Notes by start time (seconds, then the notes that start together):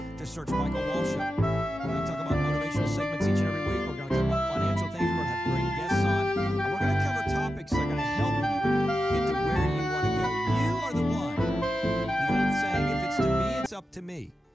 Already playing: A1 A2 E3 A3 C4 A4
0.48 C2 C3 E3 G3 C4 D4 G4
0.52 B4
0.74 C5
0.94 G1 G2 E3 G3 C4 G4
1.19 G5
1.38 A1 A2 E3 A3 C#4 G4
1.43 E5
1.80 E3 F5
1.84 E1 E2 A3 C#4 G4 E5
2.29 D2 D3 A3 C4 D4 F4 D5
2.74 A1 A2 D3 A3 C4 F4 C5
2.99 D5
3.20 G1 G2 D3 G3 B3 F4 G4
3.66 D2 D3 G3 B3 G4
4.10 C2 C3 E3 G3 C4 E4 G4 C5
4.31 E5
4.55 G1 G2 E3 G3 C4 G4
4.76 B5
4.99 F2 E3 F3 A3 C4 F4 A5
5.45 C2 C3 E3 A3 C4 F4 A5
5.89 G1 G2 E3 G3 C4 G4 G5
6.36 G1 G2 E3 G3 C4 G4 F5
6.59 G5
6.80 G1 G2 D3 G3 B3 E4 G4
7.25 D2 D3 G3 B3 G4
7.71 D2 D3 A3 C4 D4 F4 B5
7.98 A5
8.18 A1 A2 D3 A3 C4 F4
8.43 G5
8.63 G1 G2 D3 A3 B3 G4
8.88 F5
9.10 D2 D3 A3 B3 G4
9.34 G5
9.39 B1
9.46 C2
9.52 C#2 F#4 A5
9.57 D2 D3 E3 A3 D4 F#4
9.79 F#5
10.02 A1 A2 E3 A3 D4 F#4
10.24 B5
10.47 A1 A2 E3 A3 B3 E4 A4
10.92 E1 E2 E3 A3 B3 D4 A4
11.37 A1 A2 F3 A3 C4 E4 A4 B4
11.62 C5
11.83 A1 A2 F3 A3 C4 A4
12.08 G5
12.27 G1 G2 D3 G3 B3 D4 G4
12.73 D2 D3 G3 B3 G4 F5
13.18 C2 C3 E3 G3 C4 G4 E5